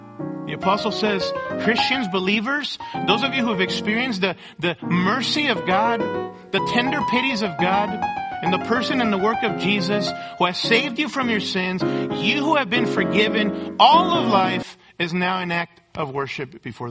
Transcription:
upright piano
Already playing: A#2 G#3 D4
0.19 D#3 F#3 C#4
0.63 F5
0.77 D#5
0.92 F#4
1.06 A#4
1.21 C#5
1.35 C5
1.45 D5
1.49 G#2 F#3 C4 D#5
1.64 F5
1.78 G#5
1.93 F#5
2.80 A#5
2.94 C#3 F3 C4 G5
3.09 G#5
3.24 F5
3.38 C#5
3.53 A#4
3.66 F#2 E3 A#3
4.82 B2 D#3 A#3
5.56 B4
5.71 C#5
5.85 A#4
5.99 G#2 F#3 B3 B4
6.14 F#4
6.57 C#3 F3 B3 B5
6.72 D#5
6.87 G#5
7.01 B5
7.15 A#5
7.29 C#5
7.44 F5
7.58 F#2 F3 A#3 G#5
7.73 A#5
7.88 F#5
8.02 G#5
8.16 G5
8.32 F#5
8.45 G#2 F#3 C4 G#5
8.61 F5
8.75 D5
8.89 G#2 F#3 C4 D#5
9.04 F5
9.19 F#5
9.33 G5
9.48 C#3 F3 C4 F5
9.63 G#4
9.78 C5
9.91 C#3 F3 C4 D#5
10.07 F5
10.63 D#3 F#3 C#4
11.21 G#2 F#3 C4
11.80 C#3 G#3 C4 D#4 F4
12.10 C#3 G#3 C4 D#4 G#4
12.75 C#3 G#3 C4 D#4 F4
12.96 F#2 G#3 A#3 C#4 D#4 E4
13.25 F#2 G#3 A#3 C#4 D#4 E4
13.92 F#2 G#3 A#3 C#4 D#4 E4
14.14 B2 A#3 C#4 D#4 F#4
14.43 B2 A#3 C#4 D#4 F#4

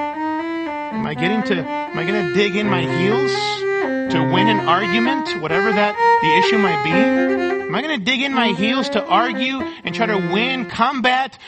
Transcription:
cello
Already playing: D4
0.16 D#4
0.39 E4
0.66 D4
0.92 A3
1.16 B3
1.42 C4
1.65 D4
1.90 F4
2.64 C3
2.88 F4
3.11 G4
3.34 G#4
3.59 G4
3.84 C4
4.08 C3
4.33 D#4
4.58 F4
4.81 F4
5.05 D#4
5.26 F4
5.50 G4
5.72 G#4
5.97 A#4
6.20 A#4
6.43 G4
6.67 G#4
6.91 C4
7.16 F4
7.28 G4
7.38 F4
7.50 G4
8.33 A#3
8.58 C4
8.82 C#4
9.08 E4
9.34 C4
9.60 E4
9.86 F3 F4

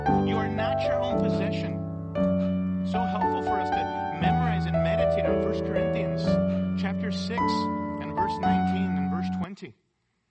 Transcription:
grand piano
Already playing: D3 A3 F#4 F#5 A5
0.06 G2 D3 B3 G4 G5
0.58 E5
0.84 D5
1.10 G2 E3 C#4 A4 E5
2.15 F#2 D5
2.94 F#5
3.21 F#3 D4 A4 A5
3.47 F#5
3.72 G5
4.21 E2 F#5
4.74 E5
4.99 D5
5.25 G3 E4 A4 C#5
5.76 C#5
6.24 F#2 D5
7.38 A3 D4 A4 B5
8.17 A5
8.43 F#2 F#5

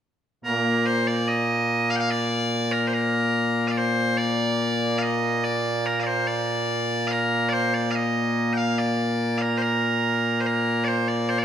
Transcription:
bagpipes
0.44 A#2 A#3 A#4
0.86 C5
1.07 D5
1.28 D#5
1.90 F5
1.96 G5
2.00 F5
2.10 D5
2.72 A#4
2.87 C5
2.94 A#4
3.68 D5 F5
3.78 C5
4.17 D5
4.98 D#5 F5
5.44 D5
5.86 A#4
6.00 D5 F5
6.07 C5
6.27 D5
7.07 F5
7.11 A#4
7.49 C5 D5
7.74 D5
7.91 F5
7.95 D#5
8.53 G5
8.57 F5
8.78 D5
9.38 A#4 F5
9.58 C5
9.62 A#4
10.40 C5
10.46 A#4
10.84 C5 D5
11.08 D5
11.29 C5
11.39 D5

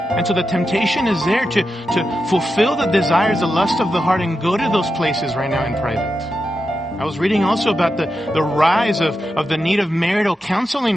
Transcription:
grand piano
Already playing: A2 F3 A3 C4 A#4 C5 D5 E5 F5 G5
0.10 A2 C5 F5
0.42 E5
0.53 F3 A3 C4 F5
0.64 G5
0.76 F5 A5
0.98 A#5
1.10 D6
1.21 A5 C6
1.45 A#2
1.88 F3 A3 D4 F5 A#5
2.10 F5 A5
2.34 E5 G5
2.57 D5 F5
2.81 G2 A#4 E5
3.01 D5 F5
3.23 E3 A#3 E4 E5 G5
3.59 A5
3.70 G5 A#5
3.93 A5 C6
4.16 A2
4.59 E3 A3 C#4 A5
4.70 F5
4.82 E5 G5
5.05 F5
5.17 D5
5.28 E5
5.40 C#5
5.51 D2 D5
5.61 F5
5.73 C5 E5
5.96 D3 A3 D4 D5 F5
6.31 A5
6.44 G5
6.57 E5
6.68 D5 F5
6.91 G2
7.35 D3 A#3 D4 G5
7.47 E5
7.58 F5
7.71 D5
7.82 C5 E5
8.06 D5
8.16 A#4
8.27 A2 A4 C#5
8.50 A#4 D5
8.74 G3 A3 E4 C#5 E5
8.97 A4 C#5
9.22 A#4 D5
9.60 E5

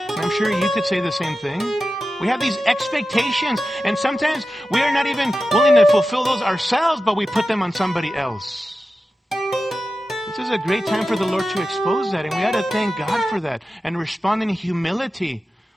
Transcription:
bouzouki
0.09 G#4
0.17 G4
0.22 G#4
0.45 C#5
0.52 C5
0.61 C#5
1.23 A#4
1.60 G#4
1.81 G4
2.01 F4
2.40 C#5
2.80 C5
3.13 C#5
3.19 B4
3.57 C#5
4.35 B4
4.73 A#4
5.14 B4
5.25 A#4
5.33 G4
5.41 A#4
5.51 D5
5.89 C#5
6.25 B4
7.27 B4
7.36 A#4
7.75 B4
9.31 G4
9.52 C5
9.71 B4
10.10 A4
10.68 G4
10.87 E4
10.94 E4
11.01 E4
11.08 E4
11.16 E4
11.23 E4
11.28 E4
11.39 F#4
11.56 G4
12.31 F#4
12.53 C5
12.71 B4
13.08 A4

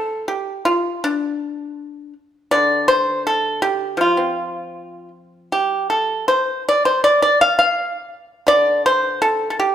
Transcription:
pipa
Already playing: A2 A4
0.28 G4
0.65 F4
1.04 D4
2.51 D3 D5
2.88 C5
3.27 A4
3.62 G4
3.97 F3 F4
4.17 C4
5.52 G4
5.90 A4
6.28 C5
6.69 D5
6.85 C5
7.04 D5
7.22 D5
7.41 F5
7.59 F5
8.47 D3 D5
8.86 C5
9.22 A4
9.50 A4
9.60 G4

